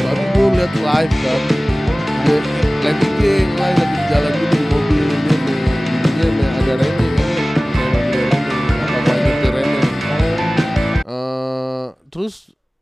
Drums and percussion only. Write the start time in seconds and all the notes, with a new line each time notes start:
0.15 ride, tambourine
0.35 kick, ride, tambourine
0.54 kick, ride, tambourine
0.73 snare, tambourine
0.92 snare, tambourine
1.11 kick, crash, tambourine
1.30 ride, tambourine
1.49 snare, ride, tambourine
1.68 kick, ride, tambourine
1.78 tambourine
1.87 kick, ride, tambourine
1.98 snare, tambourine
2.07 ride, tambourine
2.17 tambourine
2.26 snare, ride, tambourine
2.44 ride, tambourine
2.55 tambourine
2.62 kick, ride, tambourine
2.82 ride, tambourine
3.01 snare, ride, tambourine
3.20 kick, ride, tambourine
3.29 tambourine
3.39 kick, ride, tambourine
3.48 tambourine
3.57 ride, tambourine
3.67 tambourine
3.76 snare, ride, tambourine
3.95 ride, tambourine
4.06 snare
4.14 kick, ride, tambourine
4.33 ride, tambourine
4.52 snare, ride, tambourine
4.71 kick, ride, tambourine
4.81 tambourine
4.91 kick, ride, tambourine
5.00 tambourine
5.09 ride, tambourine
5.19 tambourine
5.28 snare, ride, tambourine
5.47 ride, tambourine
5.57 tambourine
5.65 kick, ride, tambourine
5.75 tambourine
5.85 ride, tambourine
5.94 tambourine
6.04 snare, ride, tambourine
6.22 kick, ride, tambourine
6.33 tambourine
6.42 kick, ride, tambourine
6.51 snare, tambourine
6.60 kick, ride, tambourine
6.78 snare, tambourine
6.98 floor tom, tambourine
7.17 kick, crash, tambourine
7.37 ride, tambourine
7.55 snare, ride, tambourine
7.74 kick, ride, tambourine
7.84 tambourine
7.94 kick, ride, tambourine
8.03 tambourine
8.13 ride, tambourine
8.22 tambourine
8.31 snare, ride, tambourine
8.50 ride, tambourine
8.69 kick, ride, tambourine
8.88 ride, tambourine
9.06 snare, ride, tambourine
9.25 kick, ride, tambourine
9.45 kick, ride, tambourine
9.55 tambourine
9.64 ride, tambourine
9.82 snare, ride, tambourine
10.01 ride, tambourine
10.12 tambourine
10.19 kick, ride, tambourine
10.38 ride, tambourine
10.57 snare, ride, tambourine
10.76 kick, ride, tambourine
10.95 kick, ride, tambourine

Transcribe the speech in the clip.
Tadi gue lihat live kan. Ah, Dia- live IG. Live IG nge-live lagi di jalan gitu di mobil. Dia me bininya me ada Rene kayaknya pakai mobil Rene. Yang apa apa nyetir Rene. Oh. eh terus